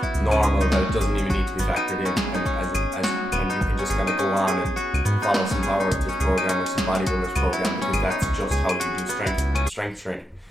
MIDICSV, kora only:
0, 0, Header, 1, 2, 480
1, 0, Start_track
1, 0, Key_signature, 4, "minor"
1, 0, Tempo, 576923
1, 1082, Time_signature, 4, 2, 24, 8
1, 8073, End_track
2, 0, Start_track
2, 0, Title_t, "Kora"
2, 0, Program_c, 0, 46
2, 0, Note_on_c, 0, 59, 76
2, 0, Note_on_c, 0, 61, 80
2, 0, Note_on_c, 0, 66, 78
2, 0, Note_on_c, 0, 68, 74
2, 23, Note_on_c, 0, 64, 79
2, 261, Note_off_c, 0, 61, 0
2, 264, Note_on_c, 0, 61, 72
2, 358, Note_off_c, 0, 68, 0
2, 361, Note_on_c, 0, 68, 76
2, 506, Note_on_c, 0, 63, 74
2, 556, Note_off_c, 0, 64, 0
2, 598, Note_off_c, 0, 61, 0
2, 602, Note_on_c, 0, 61, 78
2, 837, Note_off_c, 0, 68, 0
2, 840, Note_on_c, 0, 68, 72
2, 854, Note_off_c, 0, 66, 0
2, 1081, Note_on_c, 0, 66, 81
2, 1321, Note_off_c, 0, 59, 0
2, 1324, Note_on_c, 0, 59, 76
2, 1466, Note_off_c, 0, 63, 0
2, 1469, Note_on_c, 0, 63, 75
2, 1704, Note_off_c, 0, 61, 0
2, 1707, Note_on_c, 0, 61, 75
2, 1804, Note_off_c, 0, 68, 0
2, 1807, Note_on_c, 0, 68, 73
2, 1947, Note_off_c, 0, 63, 0
2, 1950, Note_on_c, 0, 63, 79
2, 2043, Note_off_c, 0, 61, 0
2, 2046, Note_on_c, 0, 61, 83
2, 2283, Note_off_c, 0, 68, 0
2, 2287, Note_on_c, 0, 68, 77
2, 2297, Note_off_c, 0, 66, 0
2, 2527, Note_on_c, 0, 66, 82
2, 2762, Note_off_c, 0, 59, 0
2, 2765, Note_on_c, 0, 59, 76
2, 2905, Note_off_c, 0, 63, 0
2, 2909, Note_on_c, 0, 63, 69
2, 3148, Note_off_c, 0, 61, 0
2, 3152, Note_on_c, 0, 61, 72
2, 3239, Note_off_c, 0, 68, 0
2, 3243, Note_on_c, 0, 68, 74
2, 3384, Note_off_c, 0, 63, 0
2, 3387, Note_on_c, 0, 63, 75
2, 3480, Note_off_c, 0, 61, 0
2, 3483, Note_on_c, 0, 61, 83
2, 3718, Note_off_c, 0, 68, 0
2, 3721, Note_on_c, 0, 68, 74
2, 3744, Note_off_c, 0, 66, 0
2, 3961, Note_on_c, 0, 66, 88
2, 4198, Note_off_c, 0, 59, 0
2, 4201, Note_on_c, 0, 59, 71
2, 4340, Note_off_c, 0, 63, 0
2, 4344, Note_on_c, 0, 63, 73
2, 4581, Note_off_c, 0, 61, 0
2, 4585, Note_on_c, 0, 61, 82
2, 4678, Note_off_c, 0, 68, 0
2, 4681, Note_on_c, 0, 68, 74
2, 4822, Note_off_c, 0, 63, 0
2, 4825, Note_on_c, 0, 63, 70
2, 5060, Note_off_c, 0, 61, 0
2, 5063, Note_on_c, 0, 61, 72
2, 5158, Note_off_c, 0, 68, 0
2, 5161, Note_on_c, 0, 68, 72
2, 5178, Note_off_c, 0, 66, 0
2, 5302, Note_off_c, 0, 63, 0
2, 5306, Note_on_c, 0, 63, 70
2, 5399, Note_off_c, 0, 61, 0
2, 5402, Note_on_c, 0, 61, 79
2, 5637, Note_off_c, 0, 68, 0
2, 5640, Note_on_c, 0, 68, 70
2, 5752, Note_off_c, 0, 59, 0
2, 5881, Note_on_c, 0, 66, 85
2, 6120, Note_on_c, 0, 59, 72
2, 6264, Note_on_c, 0, 64, 77
2, 6314, Note_off_c, 0, 63, 0
2, 6499, Note_off_c, 0, 61, 0
2, 6502, Note_on_c, 0, 61, 77
2, 6597, Note_off_c, 0, 68, 0
2, 6600, Note_on_c, 0, 68, 74
2, 6740, Note_on_c, 0, 63, 77
2, 6790, Note_off_c, 0, 64, 0
2, 6835, Note_off_c, 0, 61, 0
2, 6838, Note_on_c, 0, 61, 79
2, 7078, Note_off_c, 0, 68, 0
2, 7081, Note_on_c, 0, 68, 76
2, 7097, Note_off_c, 0, 66, 0
2, 7320, Note_on_c, 0, 66, 79
2, 7560, Note_off_c, 0, 59, 0
2, 7563, Note_on_c, 0, 59, 71
2, 7705, Note_on_c, 0, 64, 83
2, 7755, Note_off_c, 0, 63, 0
2, 7941, Note_off_c, 0, 61, 0
2, 7944, Note_on_c, 0, 61, 73
2, 8036, Note_off_c, 0, 68, 0
2, 8040, Note_on_c, 0, 68, 80
2, 8073, Note_off_c, 0, 59, 0
2, 8073, Note_off_c, 0, 61, 0
2, 8073, Note_off_c, 0, 64, 0
2, 8073, Note_off_c, 0, 66, 0
2, 8073, Note_off_c, 0, 68, 0
2, 8073, End_track
0, 0, End_of_file